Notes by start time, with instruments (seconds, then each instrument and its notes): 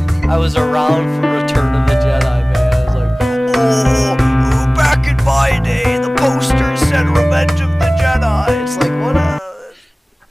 Already playing: fingered electric bass E2, grand piano D3 B3 D4
0.08 cajon bass
0.23 fingered electric bass D2
0.56 grand piano B3, cajon bass
0.88 grand piano D3
1.23 grand piano D4
1.55 fingered electric bass B1, grand piano C3, cajon bass
1.88 upright piano D5, cajon bass
2.21 cajon slap
2.55 upright piano D#5, cajon bass
2.72 cajon bass
2.87 fingered electric bass A1, cajon slap
3.20 grand piano B3, upright piano B4, cajon bass
3.39 cajon slap
3.54 grand piano C3, cajon slap
3.85 fingered electric bass B1, grand piano C4, cajon slap
4.19 fingered electric bass B1, grand piano C3, cajon bass
4.52 cajon bass
4.85 cajon slap
5.19 cajon bass
5.51 fingered electric bass A1, cajon slap
5.85 grand piano B3, cajon bass
6.03 cajon slap
6.15 grand piano C3, cajon slap
6.49 fingered electric bass B1, grand piano C4, cajon slap
6.82 fingered electric bass E2, grand piano D3, cajon bass
7.15 upright piano D5, cajon bass
7.49 cajon slap
7.81 upright piano E5, cajon bass
8.00 cajon bass
8.14 fingered electric bass D2, cajon slap
8.47 grand piano B3, upright piano B4, cajon bass
8.66 cajon slap
8.80 grand piano D3, cajon slap
9.12 fingered electric bass E2, grand piano D4, cajon slap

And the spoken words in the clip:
I was around for Return of the Jedi, man. It's like, oh, oh, back in my day, the poster said Revenge of the Jedi. It's like what a